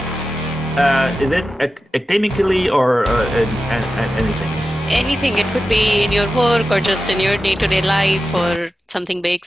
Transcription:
0.02 picked electric bass D#1, distorted electric guitar D#2
0.77 picked electric bass F1, distorted electric guitar F2
1.16 picked electric bass C1, distorted electric guitar C2
2.30 picked electric bass C1, distorted electric guitar C2
3.05 picked electric bass C1, distorted electric guitar C2, kick, open hi-hat
3.44 open hi-hat
3.82 snare, open hi-hat
4.19 picked electric bass D#1, distorted electric guitar D#2, kick, open hi-hat
4.57 open hi-hat
4.95 picked electric bass F#1, distorted electric guitar F#2, kick, open hi-hat
5.33 snare, open hi-hat
5.71 picked electric bass C1, distorted electric guitar C2, kick, open hi-hat
6.08 picked electric bass D#1, distorted electric guitar D#2, kick, open hi-hat
6.46 open hi-hat
6.84 picked electric bass F1, distorted electric guitar F2, snare, open hi-hat
7.22 picked electric bass C1, distorted electric guitar C2, open hi-hat
7.60 picked electric bass D#1, distorted electric guitar D#2, kick, open hi-hat
7.98 open hi-hat
8.36 picked electric bass F1, distorted electric guitar F2, snare, open hi-hat

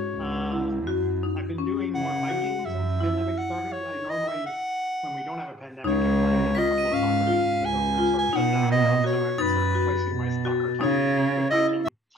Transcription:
Already playing: marimba F#4, soprano saxophone C#5
0.16 cello C#2
0.52 marimba E4
0.87 cello F#2, marimba F#4
1.23 marimba D#4
1.58 marimba C#4
1.95 cello C#3, soprano saxophone F#5
2.30 marimba F#4
2.65 cello F#2, soprano saxophone E5
3.00 marimba E4
3.39 soprano saxophone F#5
3.73 soprano saxophone C#5
4.10 soprano saxophone D#5
4.28 soprano saxophone E5
4.46 soprano saxophone F#5
5.84 cello C#2, marimba D#4, soprano saxophone C#5
6.55 marimba F4, soprano saxophone D#5, crotales B6
6.78 crotales D#7
6.91 cello G#2, marimba C#4, soprano saxophone F5
7.27 marimba F4
7.63 cello C#2, soprano saxophone G#5
7.98 marimba F4
8.19 soprano saxophone G#5
8.33 cello B2, marimba D#4, soprano saxophone F#5
8.72 soprano saxophone D#5
9.04 marimba F#4, soprano saxophone C#5
9.38 cello F#2, marimba D#4, soprano saxophone B4, crotales A6
9.75 marimba F#4
10.11 cello B2
10.45 marimba F#4
10.81 cello C#3, marimba D#4, soprano saxophone C#5
11.51 marimba E4, soprano saxophone D#5
11.85 soprano saxophone E5

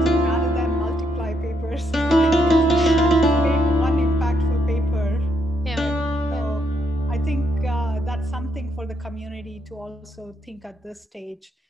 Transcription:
Already playing: double bass D2, qanun C4 D4 E4
0.06 qanun F4
1.13 double bass D2
1.94 qanun D4
2.11 qanun E4
2.32 qanun F4
2.50 qanun E4
2.70 qanun F4
2.86 qanun E4
2.98 qanun F4
3.11 qanun E4
3.23 qanun D4
5.77 double bass D2, qanun D4

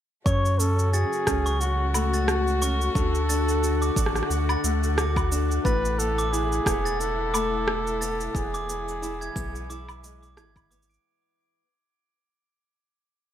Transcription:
0.25 steel-string acoustic guitar F#2, sub bass F#2, string quartet C#3 A3 F#4, flugelhorn C#5, synth texture F#5 F#6, glockenspiel C#6, kick, shaker
0.45 shaker
0.59 steel-string acoustic guitar C#4, flugelhorn A4, shaker
0.79 shaker
0.93 steel-string acoustic guitar F#4, flugelhorn G#4, glockenspiel A6, shaker
1.13 shaker
1.27 sub bass C#2, steel-string acoustic guitar C#4, kick, cross-stick, shaker
1.46 glockenspiel C#6, shaker
1.60 flugelhorn F#4, steel-string acoustic guitar F#4, shaker
1.94 steel-string acoustic guitar A3, low woodblock, shaker
2.14 glockenspiel A6, shaker
2.28 steel-string acoustic guitar F#4, cross-stick, shaker
2.47 shaker
2.62 steel-string acoustic guitar C#4, glockenspiel C#6, shaker
2.81 shaker
2.95 sub bass D2, steel-string acoustic guitar D3, string quartet D3, flugelhorn A4, kick, shaker
3.15 shaker
3.29 steel-string acoustic guitar D4, glockenspiel A6, shaker
3.49 shaker
3.63 steel-string acoustic guitar F#4, shaker
3.82 glockenspiel D6, shaker
3.96 sub bass A1, steel-string acoustic guitar D4, kick, shaker
4.06 cross-stick
4.16 cross-stick, shaker
4.23 cross-stick
4.30 sub bass D2, steel-string acoustic guitar F#4, shaker
4.49 glockenspiel A6, low woodblock, shaker
4.64 sub bass D2, steel-string acoustic guitar A3, shaker
4.83 shaker
4.98 steel-string acoustic guitar F#4, glockenspiel D6, cross-stick, shaker
5.16 kick, low woodblock, shaker
5.32 steel-string acoustic guitar D4, shaker
5.51 shaker
5.65 sub bass A1, steel-string acoustic guitar A2, string quartet B2 E4, flugelhorn B4, glockenspiel A6, kick, shaker
5.85 shaker
5.99 steel-string acoustic guitar B3, flugelhorn A4, shaker
6.18 glockenspiel D6, shaker
6.32 steel-string acoustic guitar E4, flugelhorn G#4, shaker
6.52 shaker
6.66 sub bass E1, steel-string acoustic guitar B3, kick, cross-stick, shaker
6.85 glockenspiel A6, shaker
7.00 steel-string acoustic guitar E4, flugelhorn A4, shaker
7.33 steel-string acoustic guitar A3, glockenspiel D6, low woodblock, shaker
7.67 steel-string acoustic guitar E4, cross-stick
7.87 shaker
8.01 steel-string acoustic guitar B3, glockenspiel A6, shaker
8.21 shaker
8.34 sub bass E1, steel-string acoustic guitar E2, string quartet G#3, flugelhorn G#4, kick, shaker
8.54 glockenspiel D6, shaker
8.68 steel-string acoustic guitar B3, shaker
8.88 shaker
9.02 steel-string acoustic guitar E4, shaker
9.21 glockenspiel G#6, shaker
9.36 sub bass B1, steel-string acoustic guitar B3, kick, shaker
9.55 shaker
9.69 sub bass B1, steel-string acoustic guitar E4, glockenspiel D6, shaker
9.89 low woodblock, shaker
10.03 steel-string acoustic guitar G#3, shaker
10.22 glockenspiel D6, shaker
10.37 sub bass G#1, steel-string acoustic guitar E4, glockenspiel G#6, cross-stick, shaker
10.56 kick, low woodblock, shaker
10.71 steel-string acoustic guitar B3, glockenspiel D6, shaker
10.82 shaker
10.90 glockenspiel D7, shaker
10.94 shaker

